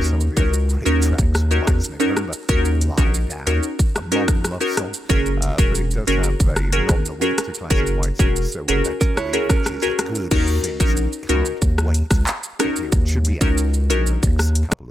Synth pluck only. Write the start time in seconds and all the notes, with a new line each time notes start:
0.37 C#4 D#4 F#4 A#4
0.85 C#4 D#4 F#4 A#4
1.51 C#4 D#4 F#4 A#4
2.00 C#4 D#4 F#4 A#4
2.49 C#4 D#4 F#4 A#4
2.98 C#4 D#4 F#4 A#4
3.47 C#4 D#4 F#4 A#4
4.12 C#4 D#4 F#4 A#4
4.60 C#4 D#4 F#4 A#4
5.09 C#4 F#4 G#4 A#4
5.58 C#4 F#4 G#4 A#4
6.07 C#4 F#4 G#4 A#4
6.72 C#4 F#4 G#4 A#4
7.21 C#4 F#4 G#4 A#4
7.70 C#4 F#4 G#4 A#4
8.19 C#4 F#4 G#4 A#4
8.68 C#4 F#4 G#4 A#4
9.33 C#4 F#4 G#4 A#4
9.82 C#4 F#4 G#4 A#4
10.31 C#4 D#4 F#4 A#4
10.80 C#4 D#4 F#4 A#4
11.29 C#4 D#4 F#4 A#4
12.59 C#4 D#4 F#4 A#4
13.41 C#4 D#4 F#4 A#4
13.90 C#4 D#4 F#4 A#4